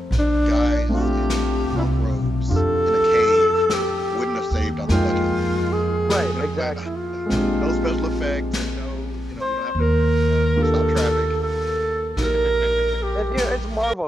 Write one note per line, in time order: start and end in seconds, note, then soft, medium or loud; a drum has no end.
0.00 0.11 A3 soft
0.00 0.12 C4 soft
0.00 0.12 D#4 soft
0.00 0.12 G4 soft
0.00 0.13 A4 soft
0.00 0.37 C5 soft
0.11 1.66 A#1 medium
0.11 brush sweep soft
0.11 snare soft
0.19 0.90 D4 medium
0.89 4.88 A3 soft
0.89 4.89 C4 soft
0.89 2.47 D4 soft
0.94 2.48 F4 soft
0.94 1.78 G4 medium
1.30 brush sweep soft
1.30 snare soft
1.30 hi-hat pedal soft
1.70 2.07 C2 soft
1.76 1.81 E4 medium
1.76 1.80 F4 medium
2.10 2.47 B1 medium
2.48 4.47 F2 medium
2.48 4.88 D4 soft
2.48 4.89 F4 soft
2.48 4.90 G4 soft
2.48 brush sweep soft
2.56 3.75 A4 loud
3.70 4.74 G4 medium
3.70 brush sweep soft
3.70 snare soft
3.70 hi-hat pedal soft
4.51 4.87 D#2 medium
4.87 7.26 F2 medium
4.87 7.24 G#3 soft
4.87 7.30 A#3 soft
4.87 7.31 D#4 soft
4.87 brush sweep soft
4.87 snare soft
4.92 5.74 F4 medium
4.92 7.32 G5 soft
5.73 6.51 G#4 medium
6.10 brush sweep soft
6.10 snare soft
6.10 hi-hat pedal soft
6.86 6.98 E4 soft
6.96 8.55 F4 medium
7.26 9.72 G#3 soft
7.26 9.74 C4 soft
7.30 9.30 A#1 medium
7.30 9.76 D4 soft
7.30 brush sweep soft
7.30 snare soft
7.36 9.77 G4 soft
8.53 brush sweep soft
8.53 snare soft
8.53 hi-hat pedal soft
9.35 muted upright bass stroke soft
9.41 9.82 C5 medium
9.75 12.13 D#2 medium
9.75 brush sweep soft
9.80 10.64 A#4 medium
10.56 13.94 A#3 soft
10.56 13.94 D4 soft
10.56 13.94 F4 soft
10.56 12.17 G4 soft
10.63 11.40 A4 medium
10.96 brush sweep soft
10.96 snare soft
10.96 hi-hat pedal soft
11.43 12.16 A4 medium
12.17 13.94 A#1 medium
12.17 13.94 D#4 soft
12.17 13.94 G4 soft
12.17 13.94 A#4 soft
12.17 brush sweep soft
12.17 snare soft
12.23 13.04 A#4 medium
13.03 13.57 G4 medium
13.37 brush sweep soft
13.37 snare soft
13.37 hi-hat pedal soft
13.83 13.94 A#4 medium